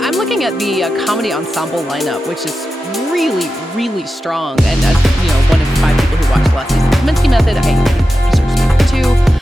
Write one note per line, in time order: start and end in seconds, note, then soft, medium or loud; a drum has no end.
0.00 3.65 C4 medium
0.00 4.54 C4 medium
0.00 3.65 G4 medium
0.00 4.54 G4 medium
0.00 3.65 C5 medium
0.00 4.54 E5 medium
0.00 riser medium
0.00 cabasa soft
0.13 open hi-hat loud
0.13 cabasa medium
0.26 cabasa soft
0.36 cabasa soft
0.49 cabasa soft
0.60 open hi-hat loud
0.60 cabasa medium
0.73 1.07 G4 medium
0.73 cabasa soft
0.83 cabasa soft
1.07 open hi-hat loud
1.07 cabasa medium
1.20 cabasa soft
1.30 cabasa soft
1.43 cabasa soft
1.54 open hi-hat loud
1.54 cabasa medium
1.67 cabasa soft
1.77 cabasa soft
1.90 open hi-hat medium
1.90 cabasa soft
2.00 2.20 A#4 medium
2.00 open hi-hat loud
2.00 cabasa medium
2.13 cabasa soft
2.24 cabasa soft
2.37 cabasa soft
2.47 open hi-hat loud
2.47 cabasa medium
2.60 cabasa soft
2.71 cabasa soft
2.84 cabasa soft
2.94 3.02 G4 medium
2.94 open hi-hat loud
2.94 cabasa medium
3.07 3.14 G4 medium
3.07 cabasa soft
3.18 cabasa medium
3.31 cabasa soft
3.41 open hi-hat loud
3.41 cabasa medium
3.54 cabasa soft
4.58 4.93 F1 loud
4.58 9.39 G#3 medium
4.58 9.39 F4 loud
4.58 8.30 G4 medium
4.58 9.39 F5 medium
4.58 kick loud
4.58 closed hi-hat medium
4.58 crash loud
4.58 downlifter medium
4.58 cabasa soft
4.82 9.39 G5 medium
4.82 closed hi-hat medium
4.82 open hi-hat loud
4.82 cabasa medium
4.95 5.16 F1 medium
4.95 cabasa soft
5.05 9.39 C5 loud
5.05 kick loud
5.05 snare loud
5.05 open hi-hat medium
5.05 cabasa soft
5.18 5.27 F1 medium
5.18 closed hi-hat soft
5.18 cabasa soft
5.28 5.50 F1 medium
5.28 closed hi-hat medium
5.28 open hi-hat loud
5.28 cabasa medium
5.42 cabasa soft
5.52 5.74 F1 medium
5.52 kick loud
5.52 closed hi-hat medium
5.52 cabasa soft
5.65 snare medium
5.65 open hi-hat medium
5.65 cabasa soft
5.76 5.97 F1 loud
5.76 closed hi-hat medium
5.76 open hi-hat loud
5.76 cabasa medium
5.88 snare soft
5.88 cabasa soft
5.99 6.33 F1 loud
5.99 kick loud
5.99 snare loud
5.99 closed hi-hat medium
5.99 cabasa soft
6.12 cabasa soft
6.22 closed hi-hat medium
6.22 open hi-hat loud
6.22 cabasa medium
6.35 6.44 G1 loud
6.35 cabasa soft
6.45 kick loud
6.45 closed hi-hat medium
6.45 cabasa soft
6.59 closed hi-hat soft
6.69 6.91 F1 loud
6.69 closed hi-hat medium
6.69 open hi-hat loud
6.69 cabasa medium
6.82 cabasa soft
6.93 7.14 C2 medium
6.93 kick loud
6.93 snare loud
6.93 closed hi-hat medium
6.93 cabasa soft
7.05 snare medium
7.05 cabasa soft
7.16 7.38 F1 loud
7.16 closed hi-hat medium
7.16 open hi-hat loud
7.16 cabasa medium
7.29 closed hi-hat soft
7.29 cabasa soft
7.39 7.61 F1 loud
7.39 kick loud
7.39 closed hi-hat medium
7.39 cabasa soft
7.53 snare soft
7.53 cabasa soft
7.63 7.85 F1 loud
7.63 closed hi-hat medium
7.63 open hi-hat loud
7.63 cabasa medium
7.76 cabasa soft
7.86 8.32 F1 loud
7.86 kick loud
7.86 snare loud
7.86 closed hi-hat medium
7.86 cabasa soft
7.99 kick medium
7.99 cabasa soft
8.09 snare soft
8.09 closed hi-hat medium
8.09 open hi-hat loud
8.09 cabasa medium
8.23 cabasa soft
8.33 8.68 F1 loud
8.33 9.39 G#4 medium
8.33 kick loud
8.33 closed hi-hat medium
8.33 cabasa soft
8.57 closed hi-hat medium
8.57 open hi-hat loud
8.57 cabasa medium
8.70 8.91 F1 medium
8.70 cabasa soft
8.80 kick loud
8.80 snare loud
8.80 open hi-hat medium
8.80 cabasa soft
8.93 9.02 F1 medium
8.93 closed hi-hat soft
8.93 cabasa soft
9.03 9.25 F1 loud
9.03 closed hi-hat medium
9.03 open hi-hat loud
9.03 cabasa medium
9.17 cabasa soft
9.27 9.39 F1 medium
9.27 kick loud
9.27 closed hi-hat medium
9.27 cabasa soft